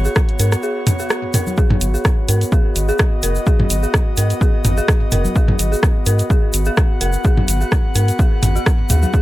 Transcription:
0.00 9.21 B3 medium
0.00 9.21 F#4 medium
0.00 2.56 C#5 medium
0.05 0.07 G#4 medium
0.05 shaker medium
0.16 kick loud
0.16 cross-stick loud
0.16 shaker soft
0.29 closed hi-hat soft
0.39 0.55 G#2 loud
0.39 0.44 A#4 medium
0.39 closed hi-hat medium
0.39 shaker medium
0.52 cross-stick medium
0.52 closed hi-hat soft
0.52 shaker medium
0.63 0.70 G#4 medium
0.63 shaker soft
0.87 closed hi-hat medium
0.87 mid tom medium
0.87 shaker medium
0.99 1.02 G#4 medium
0.99 shaker medium
1.10 cross-stick medium
1.10 shaker soft
1.34 1.38 A#4 medium
1.34 closed hi-hat medium
1.34 mid tom medium
1.34 shaker medium
1.47 high conga soft
1.47 shaker medium
1.57 1.64 G#4 medium
1.57 kick loud
1.57 shaker soft
1.70 mid tom medium
1.70 high conga medium
1.81 1.97 G#1 loud
1.81 closed hi-hat loud
1.81 shaker medium
1.94 1.96 G#4 medium
1.94 shaker medium
2.05 kick loud
2.05 cross-stick medium
2.05 shaker soft
2.29 2.44 G#2 loud
2.29 2.33 A#4 medium
2.29 closed hi-hat medium
2.29 shaker medium
2.41 closed hi-hat soft
2.41 shaker medium
2.52 2.59 G#4 medium
2.52 6.34 D#5 medium
2.52 kick loud
2.52 shaker soft
2.76 2.92 G#1 loud
2.76 closed hi-hat medium
2.76 shaker medium
2.89 2.94 G#4 loud
2.89 shaker soft
2.99 kick loud
2.99 cross-stick loud
2.99 shaker soft
3.23 3.39 F#1 loud
3.23 3.27 A#4 medium
3.23 closed hi-hat medium
3.23 shaker medium
3.35 shaker medium
3.46 3.53 G#4 medium
3.46 kick loud
3.46 shaker soft
3.60 mid tom medium
3.60 high conga medium
3.70 3.86 G#1 loud
3.70 closed hi-hat loud
3.70 shaker medium
3.83 3.85 G#4 medium
3.83 shaker medium
3.94 kick loud
3.94 cross-stick loud
3.94 shaker soft
4.17 4.33 G#2 loud
4.17 4.22 A#4 medium
4.17 closed hi-hat medium
4.17 shaker medium
4.30 closed hi-hat soft
4.30 shaker medium
4.41 4.48 G#4 medium
4.41 kick loud
4.41 shaker soft
4.65 4.81 G#1 loud
4.65 closed hi-hat medium
4.65 mid tom loud
4.65 shaker medium
4.78 4.83 G#4 loud
4.78 shaker medium
4.88 kick loud
4.88 cross-stick loud
4.88 shaker soft
5.11 5.28 F#1 loud
5.11 5.16 A#4 medium
5.11 closed hi-hat medium
5.11 mid tom loud
5.11 shaker loud
5.25 high conga medium
5.25 shaker medium
5.36 5.42 G#4 medium
5.36 kick loud
5.36 shaker soft
5.48 mid tom medium
5.48 high conga medium
5.59 5.75 G#1 medium
5.59 closed hi-hat loud
5.59 shaker medium
5.72 5.74 G#4 medium
5.72 shaker medium
5.83 kick loud
5.83 cross-stick medium
5.83 shaker soft
6.06 6.22 G#2 loud
6.06 6.11 A#4 medium
6.06 closed hi-hat medium
6.06 shaker medium
6.19 closed hi-hat soft
6.19 shaker medium
6.30 6.37 G#4 medium
6.30 9.21 F#5 medium
6.30 kick loud
6.30 shaker soft
6.53 6.70 G#1 loud
6.53 closed hi-hat medium
6.53 shaker medium
6.65 6.72 G#4 loud
6.65 shaker medium
6.77 kick loud
6.77 cross-stick medium
6.77 shaker soft
7.01 7.17 F#1 loud
7.01 7.05 A#4 medium
7.01 closed hi-hat medium
7.01 shaker loud
7.13 shaker medium
7.24 7.31 G#4 medium
7.24 kick loud
7.24 shaker soft
7.37 mid tom medium
7.37 high conga medium
7.48 7.64 G#1 loud
7.48 closed hi-hat loud
7.48 shaker medium
7.61 7.63 G#4 medium
7.61 shaker soft
7.72 kick loud
7.72 cross-stick medium
7.72 shaker soft
7.95 8.11 G#2 loud
7.95 8.00 A#4 medium
7.95 closed hi-hat medium
7.95 shaker medium
8.08 closed hi-hat soft
8.08 shaker medium
8.19 8.26 G#4 medium
8.19 kick loud
8.19 shaker soft
8.43 8.59 G#1 medium
8.43 closed hi-hat medium
8.43 mid tom medium
8.43 shaker medium
8.56 8.59 F#4 medium
8.56 shaker medium
8.66 kick loud
8.66 cross-stick medium
8.66 shaker soft
8.90 9.06 D#2 medium
8.90 8.96 G#4 medium
8.90 closed hi-hat medium
8.90 mid tom medium
8.90 shaker loud
9.03 9.08 G#4 medium
9.03 high conga medium
9.03 shaker medium
9.13 9.20 G#4 medium
9.13 kick loud
9.13 shaker soft

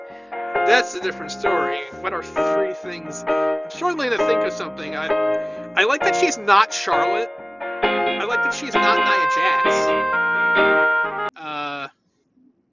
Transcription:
0.10 0.96 F1 loud
0.54 0.77 F4 medium
0.54 0.77 G#4 medium
0.54 0.77 C5 medium
0.54 0.77 F5 medium
1.01 1.66 C2 medium
1.45 1.67 F4 medium
1.45 1.68 G#4 medium
1.45 1.68 C5 medium
1.45 1.68 F5 medium
1.92 2.35 D#2 loud
2.36 2.59 A#1 medium
2.36 2.58 D#4 medium
2.36 2.59 G4 medium
2.36 2.59 A#4 medium
2.36 2.59 D#5 medium
2.83 3.26 A#1 medium
3.27 3.49 D#4 medium
3.27 3.50 G4 medium
3.27 3.50 A#4 medium
3.27 3.50 D#5 medium
3.74 4.17 G#1 loud
4.18 4.67 A#1 medium
4.18 4.41 D#4 medium
4.18 4.41 G#4 medium
4.18 4.41 C5 medium
4.18 4.41 D#5 medium
4.65 5.08 C2 medium
5.09 5.53 G#1 medium
5.09 5.32 D#4 medium
5.09 5.32 G#4 medium
5.09 5.32 C5 medium
5.09 5.32 D#5 loud
5.56 5.78 A#1 medium
6.00 6.23 A#1 medium
6.00 6.23 F4 medium
6.00 6.23 A#4 medium
6.00 6.23 C#5 medium
6.00 6.23 F5 medium
6.25 6.45 G1 medium
6.92 7.14 F4 medium
6.92 7.14 A#4 medium
6.92 7.14 C#5 medium
6.92 7.15 F5 medium
7.38 8.04 F1 loud
7.83 7.97 G#3 medium
7.83 7.97 C4 medium
7.83 8.05 F4 medium
7.83 7.97 F4 medium
7.83 8.05 G#4 medium
7.83 7.97 G#4 loud
7.83 8.06 C5 medium
7.83 8.06 F5 loud
8.06 8.28 G1 medium
8.06 8.17 G#3 soft
8.06 8.17 C4 medium
8.06 8.17 F4 medium
8.06 8.16 G#4 medium
8.30 8.72 G#1 loud
8.30 8.51 A#4 medium
8.73 8.97 C2 loud
8.73 8.87 G#3 medium
8.73 8.88 C4 medium
8.73 8.96 F4 medium
8.73 8.88 F4 medium
8.73 8.97 G#4 medium
8.73 8.88 G#4 medium
8.73 8.97 C5 medium
8.73 10.15 C5 loud
8.73 8.97 F5 loud
8.96 9.08 G#3 soft
8.96 9.08 C4 medium
8.96 9.07 F4 medium
8.96 9.07 G#4 medium
8.96 9.07 C5 soft
8.96 9.07 F5 soft
9.64 10.09 D#2 loud
9.64 9.78 G3 medium
9.64 9.79 A#3 medium
9.64 9.79 D#4 medium
9.64 9.88 D#4 medium
9.64 9.88 G4 medium
9.64 9.79 G4 medium
9.64 9.88 A#4 medium
9.64 9.88 D#5 loud
9.87 9.99 G3 medium
9.87 9.99 A#3 medium
9.87 9.98 D#4 medium
9.87 9.98 G4 medium
10.12 10.55 A#1 loud
10.12 11.05 A#4 loud
10.55 10.69 G3 medium
10.55 10.70 A#3 medium
10.55 10.70 D#4 medium
10.55 10.79 D#4 medium
10.55 10.70 G4 medium
10.55 10.79 G4 medium
10.55 10.79 A#4 medium
10.55 10.79 D#5 loud
11.03 11.29 G#1 loud
11.03 11.10 G#4 medium
11.11 11.17 G4 medium
11.18 11.29 G#4 loud

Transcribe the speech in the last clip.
That's a different story. What are three things? I'm struggling to think of something. I I like that she's not Charlotte. I like that she's not Nia Jax. Uh,